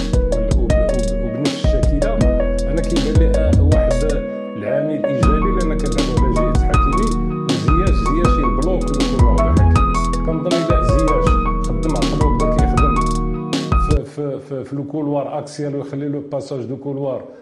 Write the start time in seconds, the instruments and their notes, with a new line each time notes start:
Already playing: synth keys F#3 A#3 D#4 A#4
0.13 808-style bass D#1, grand piano B4, kick, closed hi-hat
0.32 grand piano C#5, closed hi-hat
0.51 808-style bass D#1, kick, closed hi-hat
0.70 808-style bass D#1, grand piano D#5, kick, closed hi-hat
0.89 grand piano C#5, closed hi-hat
0.94 closed hi-hat
0.99 closed hi-hat
1.03 closed hi-hat
1.08 closed hi-hat
1.45 snare, closed hi-hat
1.64 808-style bass D#1, grand piano D#5, kick
1.83 808-style bass D#1, kick, closed hi-hat
2.02 grand piano C#5, closed hi-hat
2.17 808-style bass E1, synth keys G#3 B3 E4, grand piano D#5, kick, closed hi-hat
2.23 synth keys B4
2.40 grand piano C#5
2.59 closed hi-hat
2.77 closed hi-hat
2.84 closed hi-hat
2.90 closed hi-hat
2.96 snare, closed hi-hat
3.15 808-style bass G#1, grand piano B4, kick, closed hi-hat
3.34 grand piano C#5, closed hi-hat
3.44 808-style bass E2
3.53 808-style bass E2, kick, closed hi-hat
3.72 808-style bass E1, grand piano D#5, kick, closed hi-hat
3.91 grand piano C#5, closed hi-hat, open hi-hat
4.01 closed hi-hat
4.10 cross-stick, closed hi-hat
4.66 grand piano D#5
5.04 grand piano C#5
5.20 808-style bass D#1, analog synth pad D#3 A#3 F#4, synth keys F#3 A#3 D#4, grand piano D#6, kick, closed hi-hat
5.25 synth keys A#4
5.42 grand piano C#6
5.60 closed hi-hat
5.79 closed hi-hat
5.86 closed hi-hat
5.92 closed hi-hat
5.98 snare, closed hi-hat
6.17 808-style bass D#1, grand piano B5, kick, closed hi-hat
6.36 soft synth lead D#5, grand piano C#6, closed hi-hat
6.55 808-style bass D#1, soft synth lead F#5, kick, closed hi-hat
6.74 808-style bass D#1, grand piano D#6, kick, closed hi-hat
6.93 grand piano C#6, closed hi-hat
6.98 closed hi-hat
7.03 closed hi-hat
7.07 closed hi-hat
7.11 closed hi-hat
7.49 snare, closed hi-hat
7.68 808-style bass D#1, grand piano D#6, kick
7.87 808-style bass D#1, kick, closed hi-hat
8.06 grand piano C#6, closed hi-hat
8.21 808-style bass E1, analog synth pad E3 B3 G#4, synth keys G#3 B3 E4, grand piano D#6, kick, closed hi-hat
8.27 synth keys B4
8.44 grand piano C#6
8.62 closed hi-hat
8.81 closed hi-hat
8.88 closed hi-hat
8.94 closed hi-hat
9.00 snare, closed hi-hat
9.19 808-style bass G#1, grand piano B5, kick, closed hi-hat
9.38 soft synth lead E5, grand piano C#6, closed hi-hat
9.48 808-style bass E2
9.57 808-style bass E2, soft synth lead G#5, kick, closed hi-hat
9.76 808-style bass E1, grand piano D#6, kick, closed hi-hat
9.94 grand piano C#6, closed hi-hat, open hi-hat
10.04 closed hi-hat
10.13 cross-stick, closed hi-hat
10.51 soft synth lead E5, snare, closed hi-hat
10.70 808-style bass E1, soft synth lead D#5, grand piano D#6, kick
10.89 808-style bass E1, soft synth lead C#5, kick, closed hi-hat
10.99 closed hi-hat
11.08 soft synth lead B4, grand piano C#6, closed hi-hat
11.24 808-style bass D#1, analog synth pad D#3 A#3 F#4, synth keys F#3 A#3 D#4, grand piano D#6, kick, closed hi-hat
11.29 synth keys A#4
11.45 grand piano C#6
11.64 closed hi-hat
11.83 closed hi-hat
11.89 closed hi-hat
11.96 closed hi-hat
12.02 snare, closed hi-hat
12.21 808-style bass D#1, grand piano B5, kick, closed hi-hat
12.40 soft synth lead D#5, grand piano C#6, closed hi-hat
12.59 808-style bass D#1, soft synth lead F#5, kick, closed hi-hat
12.77 808-style bass D#1, grand piano D#6, kick, closed hi-hat
12.96 grand piano C#6, closed hi-hat
13.01 closed hi-hat
13.06 closed hi-hat
13.11 closed hi-hat
13.15 closed hi-hat
13.53 snare, closed hi-hat
13.72 808-style bass D#1, grand piano D#6, kick
13.91 808-style bass D#1, kick, closed hi-hat